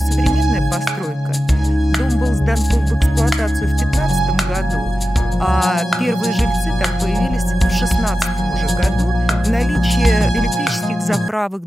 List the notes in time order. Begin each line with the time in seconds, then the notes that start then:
Already playing: C#2 G#3 A#3 C#4 D#4 G#5 G#6
0.11 C#3, shaker
0.26 kick, shaker
0.42 shaker
0.57 G#1 C#3
0.72 G#3, shaker
0.87 C#3, finger snap, shaker
1.03 C#4, shaker
1.34 C#3, shaker
1.49 C#2 D#4, kick, shaker
1.64 C#3, shaker
1.94 finger snap, shaker
2.10 C#3, shaker
2.25 G#3, shaker
2.41 C#2 C#3
2.56 C#4, shaker
2.60 shaker
2.64 shaker
2.68 kick, shaker
2.71 shaker
2.87 C#3, shaker
3.02 C#2 D#4, kick
3.17 C#3, shaker
3.27 shaker
3.32 finger snap, shaker
3.38 shaker
3.48 shaker
3.63 C#2 C#3
3.78 G#3, shaker
3.93 F#1 A#2, kick, shaker
4.09 F#3, shaker
4.39 A#2, finger snap, shaker
4.55 A#3, shaker
4.70 A#2, shaker
4.86 F#1
5.01 shaker
5.16 A#2, kick, shaker
5.32 F3, shaker
5.46 C#2 A#2
5.62 F#3, shaker
5.78 shaker
5.93 A#2, finger snap, shaker
6.08 A#3
6.23 A#2, shaker
6.39 F#1, kick, shaker
6.54 shaker
6.69 A#2
6.84 F3, finger snap, shaker
7.00 A#2, shaker
7.15 F#3, shaker
7.30 F#1
7.46 A#2
7.61 A#3, kick, shaker
7.76 A#2, shaker
7.91 F#1, kick
8.07 shaker
8.22 F3, finger snap, shaker
8.37 F#3, shaker
8.53 F#1 A#2
8.68 A#2, shaker
8.83 A#1 A#2, kick, mid tom, shaker
8.98 F3, shaker
9.14 A#2
9.29 G#3, finger snap, mid tom, shaker
9.44 shaker
9.60 A#2, shaker
9.75 A#1 A#3, mid tom
9.90 A#2, shaker
10.05 kick, shaker
10.21 mid tom, shaker
10.36 F1 A#2
10.52 F3, shaker
10.67 A#2, finger snap, mid tom, shaker
10.82 G#3, shaker
11.13 A#2, mid tom, shaker